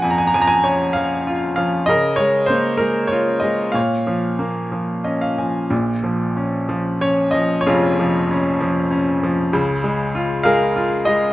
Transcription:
grand piano
Already playing: A#2 F3 C#4 G#4 C#5 F5 F#5 G#5
0.02 F2 G#5
0.10 A#5
0.18 G#5
0.27 A#5
0.34 F3 G#5
0.42 A#5
0.47 G#5
0.64 C#4 C#5
0.93 F3 F5
1.27 F4
1.56 F3 F5
1.86 C#3 A#4 D#5
2.16 G#3 C#5
2.46 A#3 C5
2.77 G#3 A#4
3.07 C#5
3.12 F4
3.40 G#3 D#5
3.72 A#2 C#5 F5
4.07 F3
4.39 A#3
4.72 F3
5.04 C#4 D#5
5.21 F5
5.38 F3 G#5
5.70 A#1 A#2
6.04 F3
6.36 C#4
6.69 F3
7.01 C#4 C#5
7.31 F3 D#5
7.61 C#5
7.67 F1 F2 F4 G#4
7.99 F3
8.31 C#4
8.61 F3
8.91 C#4
9.23 F3
9.53 C#2 C#3
9.84 G#3
10.15 F4
10.43 G#3 G#4 A#4 F5
10.76 F4
11.05 G#3 D#5

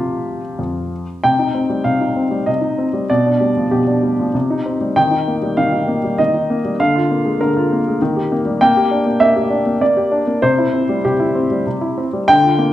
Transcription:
grand piano
Already playing: C3 F3 C4 F4 G4
0.59 F2
1.24 C3 G5
1.39 D#4
1.54 C4
1.69 G3
1.84 C3 F5
2.00 D#4
2.16 C4
2.31 G3
2.46 C3 D#5
2.61 D#4
2.78 C4
2.93 G3
3.10 B2 D5
3.26 D4
3.41 G3
3.57 F3
3.71 B2 G4
3.87 D4
4.03 G3
4.20 F3
4.34 C3
4.50 D#4
4.66 C4
4.81 G3
4.96 D#3 G5
5.11 D#4
5.28 A#3
5.42 G3
5.57 D#3 F5
5.72 D#4
5.88 A#3
6.04 G3
6.18 D#3 D#5
6.34 D#4
6.50 A#3
6.65 G3
6.80 D3 F5
6.96 F4
7.11 A#3
7.25 G#3
7.41 D3 A#4
7.57 F4
7.72 A#3
7.87 G#3
8.02 D#3
8.16 G4
8.32 A#3
8.45 G3
8.61 A#3 G5
8.77 G4
8.91 D4
9.06 A#3
9.20 A#3 E5
9.36 G4
9.50 D4
9.66 A#3
9.81 A#3 D5
9.97 G4
10.12 D4
10.27 A#3
10.42 C3 C5
10.58 E4
10.73 C4
10.89 G3
11.05 C3 G4
11.20 E4
11.35 C4
11.51 G3
11.67 C3
11.81 E4
11.98 C4
12.13 G3
12.28 D3 G5
12.43 F4
12.58 A#3

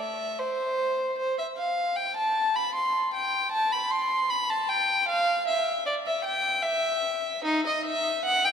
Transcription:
violin
0.00 E5
0.39 C5
1.18 C5
1.39 E5
1.57 F5
1.96 G5
2.17 A5
2.56 B5
2.75 C6
3.14 G5
3.52 A5
3.72 B5
3.91 C6
4.30 B5
4.50 A5
4.69 G5
5.09 F5
5.48 E5
5.86 D5
6.07 E5
6.25 G5
6.63 E5
7.45 D#4
7.67 D#5
7.85 E5
8.25 F#5
8.45 G5

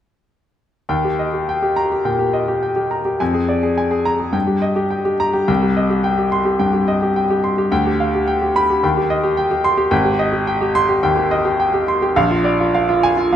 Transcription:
grand piano
0.89 D#2 G5
1.04 G4
1.19 D#5
1.34 G4
1.49 G5
1.62 G4
1.76 A#5
1.92 G4
2.05 A#2 G5
2.19 G4
2.34 D#5
2.48 G4
2.62 G5
2.76 G4
2.91 A#5
3.05 G4
3.20 F2 G#5
3.34 G#4
3.49 D5
3.63 G#4
3.78 G#5
3.91 G#4
4.05 A#5
4.20 G#4
4.33 G2 G5
4.47 G4
4.62 D#5
4.76 G4
4.90 G5
5.05 G4
5.20 A#5
5.33 G4
5.48 C2 G5
5.63 G4
5.77 D#5
5.90 G4
6.04 G5
6.18 G4
6.32 C6
6.45 G4
6.59 G2 G5
6.73 G4
6.88 D#5
7.02 G4
7.16 G5
7.30 G4
7.44 C6
7.58 G4
7.72 D2 G5
7.86 G4
8.00 F5
8.15 G4
8.27 G5
8.42 G4
8.56 B5
8.70 G4
8.83 D#2 G5
8.97 G4
9.10 D#5
9.24 G4
9.37 G5
9.51 G4
9.64 C6
9.77 G4
9.91 G#1 G5
10.05 G4
10.19 D#5
10.32 G4
10.47 G5
10.61 G4
10.75 C6
10.89 G4
11.03 D#2 G5
11.17 G4
11.31 D#5
11.45 G4
11.60 G5
11.74 G4
11.88 C6
12.02 G4
12.16 A#1 F5
12.31 F4
12.44 D5
12.60 F4
12.75 F5
12.89 F4
13.03 G#5
13.17 F4
13.32 F2 F5

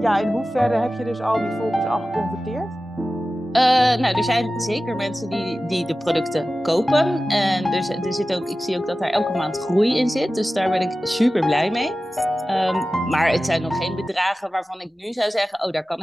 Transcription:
grand piano
Already playing: G#2 E3 G#3 D4 E5 F#5
0.20 E5
0.58 A2 D5
1.34 F3 A3 D4 F5
1.73 G5
2.14 F2 A5
2.97 F3 A3 D#4
3.77 A#2
4.15 F3 A#5
4.56 A#3
4.94 C#4
5.32 A#3 F5
5.71 C#4
6.09 F4 F5
6.47 C#4
6.88 C#3 G#5
7.27 G#3
7.64 F4 G#5
8.02 G#4
8.41 F4
8.78 G#4
9.15 C#5 G#5
9.35 F5
9.53 G#4
9.91 D#3
10.28 A#3
10.66 F#4 F#5
11.03 A#4
11.42 F#4 G#5
11.79 A#4
12.17 D#5 F#5
12.54 A#4
12.68 C6
12.74 A#5
12.93 F2 C6
13.32 C3
13.70 F3 A#5

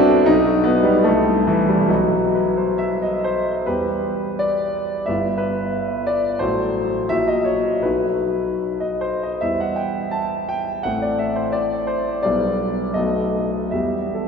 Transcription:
grand piano
Already playing: C2 B3 C4 D4 E4 F#4 A4 E5
0.09 A4
0.26 B1 D#4
0.46 F#4
0.64 B3 D#5
0.83 G3 B4
1.04 C2 A3
1.28 E4
1.47 E3 E5
1.69 G3 A4
1.79 B1
1.86 F#3 F#4 B4 D#5
2.35 B4
2.57 C5
2.78 E5
3.02 D#5
3.24 C5
3.67 E2 G3 G4 B4
4.39 D5
5.06 G1 G3 E4 B4 E5
5.38 B4
6.07 D5
6.39 A1 F#3 F#4 A4 C5
7.09 A#1 F#3 E4 F#4 E5
7.28 D#5
7.44 C#5
7.83 B1 F#3 D#4 F#4 B4
8.80 D#5
9.01 C5
9.23 D#5
9.41 E2 G3 B3 E4 E5
9.60 F#5
9.76 G5
10.11 A5
10.49 G5
10.83 A1 A3 C4 E4 F#5
11.02 D5
11.19 E5
11.36 C5
11.52 D5
11.87 C5
12.22 B1 G3 B3 E4 D5
12.94 B1 A3 B3 F#4 D#5
13.71 E2 G3 B3 G4 E5
14.15 A4

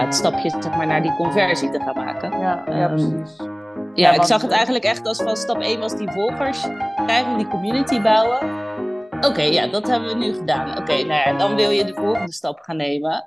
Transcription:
honky-tonk piano
Already playing: C#3 F5
0.18 G#3 C#4 F4
0.33 G5
0.53 G#2
0.73 G#5
0.88 G#3 C#4 F4 G5
1.07 G#5
1.24 C#3 A#5
1.61 G#3 C#4 E4
1.80 G#5
1.96 G#2 E5
2.16 E5
2.31 G#3 C#4 E4 G#5
2.50 E5
2.67 D#3 D#5
3.02 G#3 C4 D#4
3.39 G#2
3.75 G#3 C4 D#4
4.11 D#3
4.46 G3 A#3 D#4
4.84 A#2
5.19 G3 A#3 D#4 C#5
5.55 G#2 D#5
5.91 G#3 C4 D#4
6.08 F5
6.29 D#2
6.46 G5
6.64 G#3 C4 D#4 F5
6.80 G5
6.98 G#2 G#5
7.34 G#3 C4 D#4
7.51 G5
7.71 D#2
7.89 F5
8.07 G#3 C4 D#4 D#5
8.24 F5
8.41 G#2 D#5
8.77 G#3 C4 F#4
9.12 D#2
9.48 G#3 C4 F#4
9.84 G#2
10.20 G#3 C4 F#4
10.54 D#2
10.90 G#3 C4 F#4 C5
11.26 C#3 C#5
11.63 G#3 C#4 F4
11.79 D#5
11.97 G#2
12.15 F5

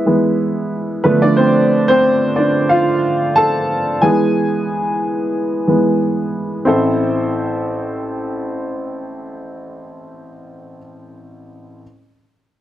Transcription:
upright piano
Already playing: E3 G#3 B3 E4 E5
0.06 E3 G#3 B3
1.04 D3 F3 A3 B3 B4
1.22 D4 D5
1.37 C4 C5
1.88 C4 C5
2.36 D4 D5
2.69 F4 F5
3.36 A4 A5
4.02 E3 G#3 B3 G#4 G#5
5.67 E3 G#3 B3
6.65 A1 C4 E4 A4 C5

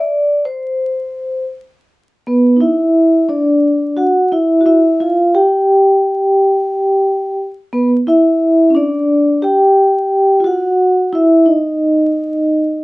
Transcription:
vibraphone
0.00 D5
0.45 C5
2.27 B3 B4
2.56 D#4
2.61 E4 E5
3.29 D4 D5
3.97 F#4 F#5
4.32 E4 E5
4.61 F#4
4.66 E4 E5
5.00 F4 F5
5.35 G4 G5
7.73 B3 B4
8.07 E4 E5
8.70 C#4
8.75 D4 D5
9.42 G4 G5
10.40 F4
10.44 F#4 F#5
11.13 E4 E5
11.46 D#4 D#5

